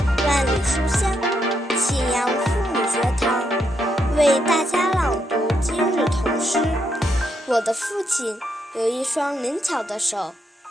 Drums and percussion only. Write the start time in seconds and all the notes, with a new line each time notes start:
0.18 snare, closed hi-hat
0.37 closed hi-hat
0.56 kick, closed hi-hat
0.75 closed hi-hat
0.94 kick, closed hi-hat
1.13 closed hi-hat
1.32 closed hi-hat
1.51 closed hi-hat
1.70 snare, closed hi-hat
1.89 kick, closed hi-hat
2.08 closed hi-hat
2.27 closed hi-hat
2.46 kick, closed hi-hat
2.65 closed hi-hat
2.84 closed hi-hat
3.03 kick, closed hi-hat
3.22 snare, closed hi-hat
3.41 closed hi-hat
3.60 kick, closed hi-hat
3.79 closed hi-hat
3.98 kick, closed hi-hat
4.17 closed hi-hat
4.36 closed hi-hat
4.55 closed hi-hat
4.74 snare, closed hi-hat
4.93 kick, closed hi-hat
5.12 closed hi-hat
5.31 closed hi-hat
5.50 kick, closed hi-hat
5.69 snare, closed hi-hat
5.88 closed hi-hat
6.07 kick, closed hi-hat
6.26 snare, closed hi-hat
6.45 closed hi-hat
6.64 kick, closed hi-hat
6.83 closed hi-hat
7.02 kick, crash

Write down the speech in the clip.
万里书香。启阳父母学堂为大家朗读今日童诗。我的父亲有一双灵巧的手，